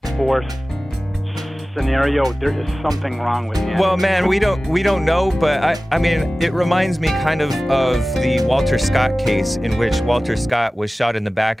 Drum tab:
HH |xxxxxxxx|xxxxxxxx|xxxxxxxx|xxxxxxxx|
SD |r-r---r-|--r--r--|r-r---r-|--r--r--|
BD |o---o---|o---o---|o---o---|o--oo---|

HH |xxxxxxxx|xxxxxxxx|
SD |r-r---r-|--r--r--|
BD |o--oo--o|o--oo--o|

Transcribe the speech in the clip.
force scenario, there is something wrong with him. Well, man, we don't we don't know, but I I mean, it reminds me kind of of the Walter Scott case in which Walter Scott was shot in the back